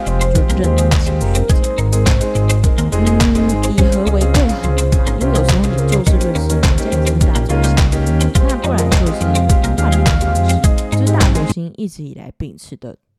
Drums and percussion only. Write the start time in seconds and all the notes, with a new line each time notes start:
0.07 shaker
0.21 closed hi-hat, shaker
0.35 kick, closed hi-hat, shaker
0.50 closed hi-hat, shaker
0.64 shaker
0.78 closed hi-hat, shaker
0.92 kick, snare, clap, closed hi-hat, shaker
1.07 closed hi-hat, shaker
1.21 shaker
1.35 closed hi-hat, shaker
1.50 kick, closed hi-hat, shaker
1.64 closed hi-hat, shaker
1.78 shaker
1.93 closed hi-hat, shaker
2.06 kick, snare, clap, closed hi-hat, shaker
2.21 closed hi-hat, shaker
2.35 shaker
2.50 closed hi-hat, shaker
2.64 kick, closed hi-hat, shaker
2.78 closed hi-hat, shaker
2.92 shaker
3.07 closed hi-hat, shaker
3.21 kick, snare, clap, closed hi-hat, shaker
3.35 closed hi-hat, shaker
3.49 shaker
3.64 closed hi-hat, shaker
3.78 kick, closed hi-hat, shaker
3.92 closed hi-hat, shaker
4.07 shaker
4.21 closed hi-hat, shaker
4.35 kick, snare, clap, closed hi-hat, shaker
4.49 closed hi-hat, shaker
4.64 shaker
4.78 closed hi-hat, shaker
4.92 kick, closed hi-hat, shaker
5.07 closed hi-hat, shaker
5.21 shaker
5.35 closed hi-hat, shaker
5.49 kick, snare, clap, closed hi-hat, shaker
5.64 closed hi-hat, shaker
5.78 shaker
5.92 closed hi-hat, shaker
6.07 kick, closed hi-hat, shaker
6.21 closed hi-hat, shaker
6.35 shaker
6.50 closed hi-hat, shaker
6.63 kick, snare, clap, closed hi-hat, shaker
6.78 closed hi-hat, shaker
6.92 shaker
7.07 closed hi-hat, shaker
7.21 kick, closed hi-hat, shaker
7.36 closed hi-hat, shaker
7.50 shaker
7.64 closed hi-hat, shaker
7.78 kick, snare, clap, closed hi-hat, shaker
7.92 closed hi-hat, shaker
8.07 shaker
8.21 closed hi-hat, shaker
8.35 kick, closed hi-hat, shaker
8.50 closed hi-hat, shaker
8.64 shaker
8.78 closed hi-hat, shaker
8.92 kick, snare, clap, closed hi-hat, shaker
9.07 closed hi-hat, shaker
9.21 shaker
9.35 closed hi-hat, shaker
9.50 kick, closed hi-hat, shaker
9.64 closed hi-hat, shaker
9.78 shaker
9.92 closed hi-hat, shaker
10.06 kick, snare, clap, closed hi-hat, shaker
10.21 closed hi-hat, shaker
10.35 shaker
10.49 closed hi-hat, shaker
10.64 kick, closed hi-hat, shaker
10.78 closed hi-hat, shaker
10.92 shaker
11.07 closed hi-hat, shaker
11.21 kick, snare, clap, closed hi-hat, shaker
11.35 closed hi-hat, shaker